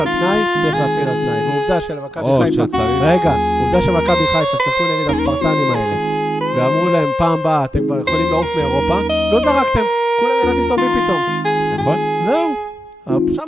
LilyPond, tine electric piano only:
\new Staff \with { instrumentName = "Tine electric piano" } { \time 4/4 \key f \phrygian \tempo 4 = 90 <ees aes c' ees' f'>8 r16 <ees aes c' ees' f'>4. r4 r16 <ees aes c' ees' f'>16 r16 | <ees, ges bes des' f''>8 r16 <ees, ges bes des' f'>4. r4 r16 <ees, ges bes des' ees'>16 r16 | <ees aes c' ees' f'>8 r16 <ees aes c' ees' f'>4. r4 r16 <ees aes c' ees' aes'>16 r16 | <ees, ges bes des' f'>8 r16 <ees, ges bes des' ees'>4. r4 r16 <ees, ges bes des' f'>16 r16 |
<ees aes c' ees' f'>8 r16 <ees aes c' ees' f'>4. r4 r16 <ees aes c' ees' f'>16 r16 | }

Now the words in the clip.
על תנאי, צריך להפעיל על תנאי. ועובדה שלמכבי או חיפה... שצריך... רגע, עובדה שמכבי חיפה שיחקו נגד הספרטנים האלה, ואמרו להם, פעם באה אתם כבר יכולים לעוף מאירופה, לא זרקתם. כולם ילדים טובים פתאום. נכון? זהו. שם